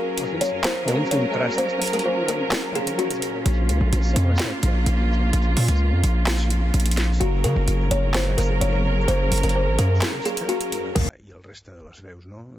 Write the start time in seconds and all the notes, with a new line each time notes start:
Already playing: F#3 C#4 G#4 A#4
0.18 closed hi-hat
0.41 C#5, closed hi-hat
0.64 C5, snare, clap, closed hi-hat
0.88 A#4, closed hi-hat
1.11 C#5, closed hi-hat
1.58 C5, closed hi-hat
1.82 closed hi-hat, open hi-hat
1.87 closed hi-hat
1.93 A#4, closed hi-hat
1.99 closed hi-hat
2.06 C5
2.28 A#4, closed hi-hat
2.51 snare, clap, closed hi-hat
2.75 G#4, closed hi-hat
2.87 closed hi-hat
2.98 F#4, closed hi-hat
3.11 closed hi-hat
3.22 closed hi-hat
3.46 A#1 A#3 F4, closed hi-hat
3.69 C#2, closed hi-hat
3.81 A#1
3.93 A#1, closed hi-hat
4.16 F2, closed hi-hat
4.39 snare, clap, closed hi-hat
4.63 A#1, closed hi-hat
4.86 A#1, closed hi-hat
5.33 A#1, closed hi-hat
5.57 A#2, closed hi-hat, open hi-hat
5.68 C#2, closed hi-hat
5.92 F2
6.04 A#1, closed hi-hat
6.26 snare, clap, closed hi-hat
6.50 closed hi-hat
6.74 A#1, closed hi-hat
6.80 closed hi-hat
6.86 closed hi-hat
6.91 closed hi-hat
6.97 snare, closed hi-hat
7.20 F#1 F#3 C#4 F#4 G#4 A#4, closed hi-hat
7.44 C#3 A#4, closed hi-hat
7.56 F#1
7.68 F#1, closed hi-hat
7.91 F#1 C#5, closed hi-hat
8.14 C5, snare, clap, closed hi-hat
8.37 F#1 A#4, closed hi-hat
8.61 F#1 C#5, closed hi-hat
9.08 F#1 C5, closed hi-hat
9.32 F#1, closed hi-hat, open hi-hat
9.38 closed hi-hat
9.43 F#1 A#4, closed hi-hat
9.49 closed hi-hat
9.56 C5
9.67 G#1
9.79 F#2 A#4, closed hi-hat
10.01 snare, clap, closed hi-hat
10.25 G#4, closed hi-hat
10.37 closed hi-hat
10.49 F#4, closed hi-hat
10.61 closed hi-hat
10.72 closed hi-hat
10.95 A#1 A#3 C#4 F4 A#4, closed hi-hat, crash, impact